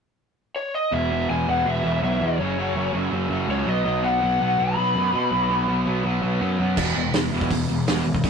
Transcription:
0.56 C#5
0.74 D#5
0.91 E1 E2 B2 E3 E5
1.10 E2 B2 E3
1.29 E1 E2 B2 E3 G#5
1.47 E1 E2 B2 E3 F#5
1.65 E1 E2 B2 E3 E5
1.84 E1 E2 B2 E3
2.01 B1 E2 B2 E3 E5
2.20 E2 B2 E3 C#5
2.39 F#1 F#2 C#3 F#3
2.58 F#2 C#3 F#3
2.75 F#1 F#2 C#3 F#3
2.93 F#1 F#2 C#3 F#3
3.11 F#1 F#2 C#3 F#3
3.29 F#1 F#2 C#3 F#3
3.47 C#2 F#2 C#3 F#3 C#5
3.66 B1 B2 F#3 B3 D#5
3.85 B1 B2 F#3 B3
4.03 B2 F#3 B3 F#5
4.21 B1 B2 F#3 B3
4.40 B1 B2 F#3 B3 F#5
4.58 B1 B2 F#3 B3 B5
4.77 B1 B2 F#3 B3
4.95 F#2 B2 F#3 B3
5.12 B2 F#3 B3
5.31 B1 B2 F#3 B3
5.49 B2 F#3 B3
5.67 B1 B2 F#3 B3
5.86 B1 B2 F#3 B3
6.04 B1 B2 F#3 B3
6.22 B1 B2 F#3 B3
6.41 F#2 B2 F#3 B3
6.59 F#2 B2 F#3 B3
6.77 E1 E2 B2 E3, kick, crash
6.96 E1 E2 B2
7.14 E1 E2 B2, snare, open hi-hat
7.32 E1 E2 B2 E3
7.41 kick
7.51 E1 E2 B2, kick, open hi-hat
7.68 E1 E2 B2
7.87 E1 E2 B2 E3, snare, open hi-hat
8.05 G#1 E2 B2
8.15 kick
8.24 F#1 F#2 C#3 F#3, kick, open hi-hat

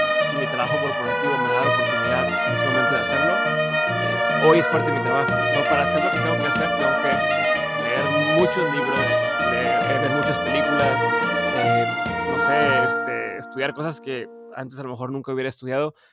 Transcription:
Already playing: D#5
0.02 B3 D#4 G#4 B4
0.20 D#2 D5
0.38 D#5
0.44 B3 D#4 G#4 B4 D5
0.62 G#1 D#5
0.86 B3 D#4 G#4 B4 D5
1.05 D#2 B4
1.25 B3 D#4 G#4 B4
1.44 B3 D#4 G#4 B4
1.61 A#1 D#5
1.84 A#3 D4 F4 A#4 D5
1.88 D5
2.03 F2 D#5
2.26 A#3 D4 F4 A#4 F5
2.32 F5
2.39 D#5
2.45 A#1 D5 D#5
2.53 D5
2.69 A#3 D4 F4 A#4
2.87 F2 D5
2.92 D5
3.08 A#3 D4 F4 A#4 D#5
3.12 D#5
3.26 A#3 D4 F4 A#4 D5
3.44 D#2 D#5
3.68 A#3 D#4 F#4 A#4 D#5
3.87 A#1 D5
3.91 D5
4.10 A#3 D#4 F#4 A#4
4.29 D#2 D#5
4.53 A#3 D#4 F#4 A#4 B4
4.57 B4
4.72 A#1 A#4
4.93 A#3 D#4 F#4 A#4
5.10 A#3 D#4 F#4 A#4
5.28 A#1 D#5, kick
5.40 snare
5.52 A#3 D4 F4 A#4 D5, snare
5.65 F5
5.70 F2 D#5, snare
5.74 D#5
5.94 A#3 D4 F4 A#4 F5, snare
6.00 F5
6.04 snare
6.13 A#1 D5, kick, snare
6.17 D5
6.38 A#3 D4 F4 A#4 D5, snare
6.48 snare
6.55 F2 D5, kick
6.59 D5
6.78 A#3 D4 F4 A#4 D#5, snare
6.94 A#3 D4 F4 A#4 D5
7.12 G#1 D#5, kick
7.25 snare
7.30 F5
7.36 B3 D#4 G#4 B4, snare
7.44 D#5
7.48 D#5
7.54 D#2 D5, snare
7.61 D5
7.78 B3 D#4 G#4 B4, snare
7.87 snare
7.96 G#1 D#5, kick, snare
8.02 D#5
8.20 B3 D#4 G#4 B4, snare
8.29 snare
8.39 D#2 B4, kick
8.60 B3 D#4 G#4 B4, snare
8.79 B3 D#4 G#4, snare
8.83 B4
8.88 snare
8.96 A#1 D#5, kick
9.02 D5
9.09 D#5, snare
9.20 A#3 D4 F4 A#4 D5
9.39 F2 D#5, snare
9.63 A#3 D4 F4 A#4 F5, snare
9.81 A#1 D5, kick, snare
10.04 A#3 D4 F4 A#4, snare
10.14 snare
10.23 F2 D5, kick
10.44 A#3 D4 F4 A#4 D#5, snare
10.48 D#5
10.62 A#3 D4 F4 A#4 D5, snare
10.70 snare
10.79 A#1 A#4, kick
10.91 snare
11.03 A#3 D4 F4 A#4, snare
11.12 snare
11.20 F2 D5, snare
11.25 D5
11.33 snare
11.45 A#3 D4 F4 A#4, snare
11.55 F#5, snare
11.63 A#1 F5, kick, snare
11.76 snare
11.87 A#3 D4 F4 A#4, snare
11.97 snare
12.05 F2 A#4, kick
12.18 snare
12.26 A#3 D4 F4 A#4, snare
12.36 snare
12.43 A#3 D4 F4 A#4, snare
12.53 snare
12.62 A#1 A#3 D4 F4 A#4, kick

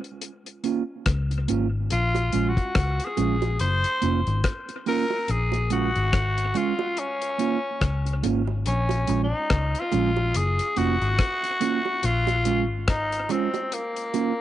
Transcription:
0.04 closed hi-hat
0.22 closed hi-hat
0.46 closed hi-hat
0.64 A#3 C#4 F4, closed hi-hat
1.06 C#2, kick, cross-stick, closed hi-hat
1.31 muted clean electric guitar stroke, closed hi-hat
1.48 G#1 A#3 C#4 F4, closed hi-hat
1.90 A#1 F4, closed hi-hat
2.15 closed hi-hat, high bongo
2.32 A#1 G#3 C#4 F4, closed hi-hat
2.48 F#4
2.57 kick, closed hi-hat
2.75 C#2, kick, cross-stick, closed hi-hat
3.00 closed hi-hat
3.04 G#4
3.17 A#1 G#3 C#4 F4, closed hi-hat, low bongo
3.42 closed hi-hat, high bongo
3.59 F#1 C5, closed hi-hat
3.84 closed hi-hat
4.01 F1 A#3 C#4 F4, closed hi-hat
4.27 G#1, closed hi-hat
4.44 kick, cross-stick, closed hi-hat
4.69 muted clean electric guitar stroke, closed hi-hat
4.86 A#3 C#4 F4 A#4, open hi-hat, low bongo
5.10 high bongo
5.28 A#1 G#4, closed hi-hat
5.52 closed hi-hat, high bongo
5.70 G#3 C#4 F4 F#4, closed hi-hat
5.95 G#1, closed hi-hat
6.13 kick, cross-stick, closed hi-hat
6.38 closed hi-hat
6.54 G#3 C#4 F4, closed hi-hat, low bongo
6.79 high bongo
6.97 C#4, closed hi-hat
7.22 closed hi-hat
7.39 A#3 C#4 F4, closed hi-hat
7.81 C#2, kick, cross-stick, closed hi-hat
8.06 muted clean electric guitar stroke, closed hi-hat
8.23 G#1 A#3 C#4 F4, closed hi-hat, low bongo
8.47 high bongo
8.66 A#1 C#4, closed hi-hat
8.89 closed hi-hat, high bongo
9.07 A#1 G#3 C#4 F4, closed hi-hat
9.24 D#4
9.50 C#2, kick, cross-stick, closed hi-hat
9.75 closed hi-hat
9.80 F4
9.92 A#1 G#3 C#4 F4, closed hi-hat, low bongo
10.17 high bongo
10.34 F#1 G#4, closed hi-hat
10.59 closed hi-hat
10.76 F1 A#3 C#4 F4 F#4, closed hi-hat
11.02 G#1, closed hi-hat
11.18 kick, cross-stick, closed hi-hat
11.43 muted clean electric guitar stroke, closed hi-hat
11.60 A#3 C#4 F4, closed hi-hat, low bongo
11.85 high bongo
12.03 A#1 F4, closed hi-hat
12.27 closed hi-hat, high bongo
12.45 G#3 C#4 F4, closed hi-hat, high bongo
12.70 G#1
12.88 D#4, kick, cross-stick, closed hi-hat
13.12 closed hi-hat
13.29 G#3 C4 C#4 F4, closed hi-hat, low bongo
13.54 closed hi-hat, high bongo
13.72 A#3, closed hi-hat
13.96 closed hi-hat
14.14 A#3 C#4 F4, closed hi-hat, high bongo

